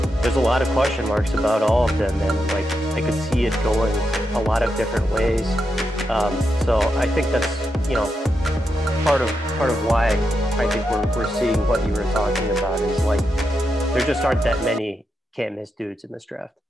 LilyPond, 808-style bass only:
\new Staff \with { instrumentName = "808-style bass" } { \clef bass \time 4/4 \key gis \minor \tempo 4 = 146 cis,2.~ cis,8 r8 | dis,1 | gis,,1 | fis,,2.~ fis,,8 cis,8~ |
cis,2.~ cis,8 r8 | dis,1 | gis,,1 | fis,,2.~ fis,,8 cis,8~ |
cis,2.~ cis,8 r8 | }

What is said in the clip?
there's a lot of question marks about all of them, and like I could see it going a lot of different ways. Um, so I think that's you know part of part of why I think we're we're seeing what you were talking about is like there just aren't that many can't miss dudes in this draft.